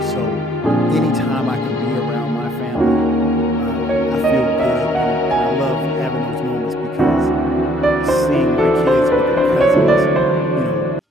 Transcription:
Already playing: F2 D#3 F3 G#3 D#4 F4 G4
0.64 A#2 D3 F3 A#3 C4 D4 G#4
2.75 D#2 D#3 A#3 F#4
2.79 D#3 C#4 F#4 A#4
3.89 C#5
4.24 D#5
4.60 E5
4.95 F#5
5.31 G#5
6.98 D2 D3 E3 C4 D4 F#4
7.83 D5
8.08 C5
8.34 E4
8.58 A4
8.87 C5
9.12 B4
9.37 C5
9.61 C#5
9.74 D3 F#3 A3 E4
9.88 D5
10.16 C5

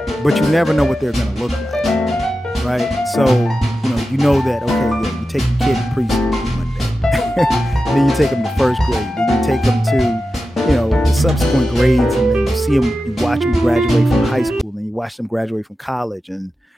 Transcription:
0.07 F2 A4, brush sweep, kick, snare
0.29 G3 A3 C4 D4 A#4, snare
0.42 E2, kick, snare, hi-hat pedal
0.46 C5
0.65 C#5, snare
0.78 D2 D5, brush sweep, kick, snare
1.13 C2, kick, snare, hi-hat pedal
1.36 muted upright bass stroke, snare
1.48 D2, brush sweep, kick, snare
1.52 C5
1.73 D5
1.84 E2 A3 A#3 C4 F#4, kick, snare, hi-hat pedal
1.88 E5
2.06 F5, snare
2.19 F#2 F#5, brush sweep, kick, snare
2.45 A#4
2.55 D2, kick, snare, hi-hat pedal
2.77 E5, snare
2.90 G2, brush sweep, kick, snare
2.95 F5
3.14 A3 A#3 D4 F4
3.26 A#2 G5, kick, snare, hi-hat pedal
3.46 A5
3.50 A#5
3.61 A2, brush sweep, kick, snare
3.83 snare
3.96 G2, kick, snare, hi-hat pedal
4.18 G5, snare
4.32 F2, brush sweep, kick, snare
4.36 A5
4.67 D2 A3 B3 D4 F4 B5, kick, snare, hi-hat pedal
4.91 D6
5.02 E2, brush sweep, kick, snare
5.38 B1, kick, snare, hi-hat pedal
5.61 F#5, snare
5.73 A1 G5, brush sweep, kick, snare
6.09 G1 A3 C4 E4 G4 A5, kick, snare, hi-hat pedal
6.32 C6, snare
6.44 E1, brush sweep, kick, snare
6.79 A1, kick, snare, hi-hat pedal
7.02 E5, kick
7.15 G1 F5, brush sweep, kick, snare
7.39 A5
7.50 A#1 G5, kick, snare, hi-hat pedal
7.73 A#5, kick
7.85 C2 A#3 C#4 E4 G4, brush sweep, kick, snare
7.89 A5
8.08 C5, snare
8.21 G2 E5, kick, snare, hi-hat pedal
8.44 G5, snare
8.56 F2 A5, brush sweep, kick, snare
8.79 A#5, kick
8.92 E2 G5, kick, snare, hi-hat pedal
9.17 F5
9.27 D2 A3 C4 E4 F#4 F#5, brush sweep, kick, snare
9.51 G5
9.63 A2 F#5, kick, snare, hi-hat pedal
9.87 E5
9.98 G2 F5, brush sweep, kick, snare
10.34 F2, kick, snare, hi-hat pedal
10.56 A#3 D4 E4 A4, snare
10.69 E2, brush sweep, kick, snare
10.91 A#3 D4 E4 A4, kick
11.04 D2, hi-hat pedal, mid tom
11.17 mid tom
11.28 mid tom
11.39 C2 B3 C4 D4 E4 G4, brush sweep, kick, snare, crash
11.75 B1 C5, kick, snare, hi-hat pedal
11.98 B3 C4 D4 E4 G4 A#4
12.11 C2 B4, brush sweep, kick, snare
12.34 G4
12.46 D2 A4, kick, snare, hi-hat pedal
12.69 G4
12.82 E2 G#4, brush sweep, kick, snare
13.05 B3
13.17 F2 D4, kick, snare, hi-hat pedal
13.40 F4
13.52 E2 E4, brush sweep, kick, snare
13.75 F4
13.88 B2 D4, kick, snare, hi-hat pedal
14.10 A3 B3 C4 C#4 E4 G4, kick, snare
14.23 A2 C4, brush sweep, kick, snare
14.37 E4
14.46 G4, muted upright bass stroke

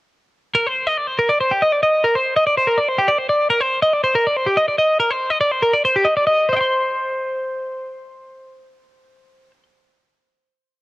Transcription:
0.55 A#4
0.67 C5
0.87 D#5
0.97 D5
1.07 C5
1.19 A#4
1.29 D5
1.41 C5
1.51 G4
1.62 D#5
1.72 D5
1.83 D#5
2.04 A#4
2.15 C5
2.36 D#5
2.47 D5
2.57 C5
2.67 A#4
2.78 D5
2.88 C5
2.98 G4
3.08 D5
3.18 C5
3.29 D5
3.50 A#4
3.61 C5
3.83 D#5
3.94 D5
4.04 C5
4.15 A#4
4.27 D5
4.37 C5
4.47 G4
4.57 D#5
4.68 D5
4.79 D#5
5.00 A#4
5.11 C5
5.30 D#5
5.41 D5
5.52 C5
5.63 A#4
5.73 D5
5.85 C5
5.96 G4
6.05 D#5
6.17 D5
6.27 D#5
6.49 C5 D#5
6.56 G5
6.61 C6

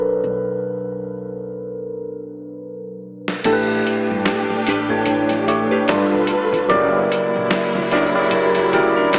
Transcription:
Already playing: B1 B2 F#3 D4 A4 A#4 B4
0.24 B1
3.28 snare
3.44 A1 A2 A3 D4 G4 A4, kick, closed hi-hat, crash
3.53 B4
3.87 closed hi-hat
4.11 G1
4.26 muted hollow-body jazz guitar stroke, snare, clap, closed hi-hat
4.50 muted upright bass stroke, snare
4.67 A1 D4 G4 B4, closed hi-hat
4.89 A2 A3 D4 G4 C#5, kick
5.06 kick, closed hi-hat
5.29 snare, closed hi-hat
5.47 A2 A3 D4 G4 C#5, closed hi-hat
5.71 D4 G4 B4
5.87 G1 G3 D4 F4 A4 A#4 B4, snare, clap, closed hi-hat
5.96 B4
6.14 B1
6.27 closed hi-hat
6.53 F1, kick, closed hi-hat
6.68 F#1 C#3 F#3 A#3 E4 G4 A#4 D5, kick, closed hi-hat
7.12 closed hi-hat
7.36 A#1
7.51 muted hollow-body jazz guitar stroke, muted upright bass stroke, snare, clap, closed hi-hat
7.75 C#2, snare
7.91 F#3 C#4 D4 E4 G4 A#4 D5, closed hi-hat
8.14 C#3 F#3 E4 G4 A#4 D5
8.31 kick, closed hi-hat
8.55 snare, closed hi-hat
8.73 D2 C#3 F#3 E4 G4 A#4 D5, kick, closed hi-hat
8.97 D4 E4 A#4
9.13 snare, clap, closed hi-hat

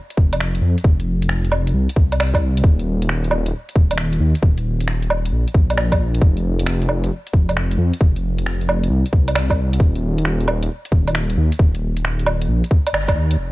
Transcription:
0.10 closed hi-hat
0.17 F1, kick
0.33 closed hi-hat, low woodblock
0.40 finger snap
0.55 closed hi-hat
0.62 F2
0.78 closed hi-hat
0.84 F1, kick
1.00 closed hi-hat
1.22 closed hi-hat
1.29 finger snap
1.45 closed hi-hat
1.52 low woodblock
1.67 closed hi-hat
1.74 C2
1.89 closed hi-hat
1.96 C2, kick
2.12 closed hi-hat, low woodblock
2.20 finger snap, low woodblock
2.34 kick, closed hi-hat, low woodblock
2.57 closed hi-hat
2.64 D#1, kick
2.79 closed hi-hat
3.02 closed hi-hat
3.09 finger snap
3.24 closed hi-hat
3.31 low woodblock
3.46 closed hi-hat
3.69 closed hi-hat
3.76 D#1, kick
3.91 closed hi-hat, low woodblock
3.98 finger snap
4.13 closed hi-hat
4.20 D#2
4.35 closed hi-hat
4.42 D#1, kick
4.58 closed hi-hat
4.80 closed hi-hat
4.88 finger snap
5.02 closed hi-hat
5.10 low woodblock
5.26 closed hi-hat
5.32 A#1
5.48 closed hi-hat
5.54 A#1, kick
5.70 closed hi-hat, low woodblock
5.78 finger snap, low woodblock
5.92 kick, closed hi-hat, low woodblock
6.15 closed hi-hat
6.22 F1, kick
6.37 closed hi-hat
6.60 closed hi-hat
6.67 finger snap
6.82 closed hi-hat
6.89 low woodblock
7.04 closed hi-hat
7.27 closed hi-hat
7.33 F1, kick
7.49 closed hi-hat, low woodblock
7.57 finger snap
7.71 closed hi-hat
7.78 F2
7.94 closed hi-hat
8.01 F1, kick
8.16 closed hi-hat
8.39 closed hi-hat
8.46 finger snap
8.61 closed hi-hat
8.69 low woodblock
8.84 closed hi-hat
8.90 C2
9.06 closed hi-hat
9.12 C2, kick
9.28 closed hi-hat, low woodblock
9.35 finger snap, low woodblock
9.50 kick, closed hi-hat, low woodblock
9.73 closed hi-hat
9.79 D#1, kick
9.95 closed hi-hat
10.18 closed hi-hat
10.25 finger snap
10.40 closed hi-hat
10.48 low woodblock
10.63 closed hi-hat
10.85 closed hi-hat
10.92 D#1, kick
11.07 closed hi-hat, low woodblock
11.15 finger snap
11.30 closed hi-hat
11.37 D#2
11.52 closed hi-hat
11.59 D#1, kick
11.74 closed hi-hat
11.96 closed hi-hat
12.05 finger snap
12.19 closed hi-hat
12.26 low woodblock
12.42 closed hi-hat
12.48 A#1
12.64 closed hi-hat
12.71 kick
12.87 closed hi-hat, low woodblock
12.93 G1, finger snap, low woodblock
13.08 kick, closed hi-hat, low woodblock
13.15 D#2
13.31 closed hi-hat
13.38 F1

